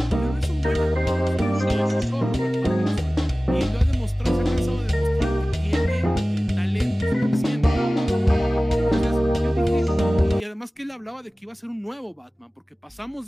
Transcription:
Already playing: A#1
0.11 C2 G3 A#3 D#4, kick, ride
0.42 D2, kick, hi-hat pedal, ride
0.63 A#3 D#4 G4 A#4, ride
0.75 D#2, kick, ride
0.95 C4 D#4 G4 C5
1.07 F2, kick, hi-hat pedal, ride
1.26 ride
1.38 G2 G3 A#3 D#4 D5, kick, ride
1.43 D4
1.60 C4 D#4 G4 C5
1.70 G#2, kick, hi-hat pedal, ride
1.90 ride
2.02 A#2, kick, ride
2.21 G3 A#3 D#4
2.34 C3, kick, hi-hat pedal, ride
2.39 A#4
2.54 ride
2.64 G#2 F#3 C4 D#4, kick, ride
2.71 G#4
2.86 snare
2.97 D#2, kick, hi-hat pedal, ride
3.17 snare, ride
3.29 C2, kick, ride
3.48 F#3 C4 D#4
3.60 G#1, kick, snare, hi-hat pedal, ride
3.81 kick, ride
3.93 G1, kick, ride
4.25 F1 F3 B3 D4, kick, hi-hat pedal, ride
4.46 snare, ride
4.57 G1, kick, ride
4.89 D2, kick, hi-hat pedal, ride
4.94 A#4
5.21 C2 A#3 D#4 G4, kick, ride
5.53 D#2, kick, hi-hat pedal, ride
5.73 A#4, snare, ride
5.84 F2 C5, kick
6.04 F3 C4 D#4 G#4
6.16 G#2, kick, hi-hat pedal, ride
6.37 ride
6.48 G2, kick, ride
6.80 B2, kick, hi-hat pedal, ride
6.90 G2
7.00 F2 A#4, ride
7.11 C3 B4, high tom
7.22 high tom
7.33 high tom
7.43 D3, snare, hi-hat pedal
7.63 A#3 D#4 G4, kick, crash
7.75 C3 A#3 F4, kick
7.96 D#4, snare
8.07 G2 F#4, kick, hi-hat pedal, ride
8.27 A#3 D#4 G4, kick, crash
8.39 C2
8.71 A#1 A#4, kick, hi-hat pedal, ride
8.91 G3 A#3 D#4 G4, snare
9.03 C2, kick, ride
9.35 D2, kick, hi-hat pedal, ride
9.56 A#3 F4
9.67 D#2, kick, ride
9.87 G3 A#3 D#4, ride
9.99 F2 G3 A#3 D#4, kick, hi-hat pedal, ride
10.18 A#3 D#4 G4, kick, ride
10.30 G2, kick, ride

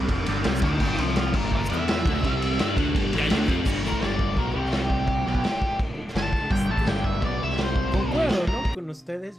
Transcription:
Already playing: C4
0.09 F1 F2 C3 F3, kick, ride
0.26 G1 G2 D3 G3, ride
0.44 C2 C3 G3 C4, snare, ride
0.62 D2 D3 A3 A#4 G5, kick, ride
0.66 D4
0.80 G1 G2 D3 G3 B4 G5, kick, crash
0.98 C2 C3 G3 C4 C5 F5, ride
1.08 snare
1.16 C5 F5, snare, ride
1.34 G1 G2 D3 G3 F4 D5, kick, crash
1.52 G1 G2 D3 F4 D5, kick
1.69 E2 E3 B3 E5, ride
1.73 E4
1.88 snare, ride
1.98 snare
2.05 D2 D3 A3, kick, ride
2.10 D4
2.23 C2 C3 G3 C4, kick, ride
2.42 ride
2.52 snare
2.59 G2 G3 D4 G4, snare, ride
2.77 D2 D3 A3 D4, kick, ride
2.95 G1 G2 D3 G3, kick, ride
3.13 A1 A2 E3 A3, ride
3.30 D2 D3 A3 D4, snare, ride
3.48 F2 F3 C4 F4, kick, ride
3.66 G1 G2 D3 G3, kick, crash
3.84 A1 A2 E3 A3 A#4, snare
3.92 kick
4.02 G1 G2 D3 G3 D5, snare, crash
4.19 kick
4.37 B1 B2 F#3 B3 A#4, kick, crash
4.55 C2 C3 G3 C4 G4
4.66 snare
4.72 G4, snare, crash
4.90 kick
5.07 kick, crash
5.26 B1 B2 F#3 B3, snare
5.35 kick
5.44 snare, crash
5.62 kick
5.79 kick, crash
6.08 snare
6.15 G1 G2 D3 A5, snare, crash
6.33 kick
6.50 G1 G2 D3 G3 G5, kick, crash
6.69 A1 A2 E3 A3 A5
6.77 kick
6.86 G1 G2 D3 G3 G5, snare, crash
7.04 E5, kick
7.22 B1 B2 F#3 B3 D5, kick, crash
7.42 C2 C3 G3 C4 E5
7.50 snare
7.58 snare, crash
7.63 C5
7.76 kick
7.94 kick, crash
8.13 B1 B2 F#3 B3, snare
8.30 snare, crash
8.47 A#5, kick
8.65 kick, crash

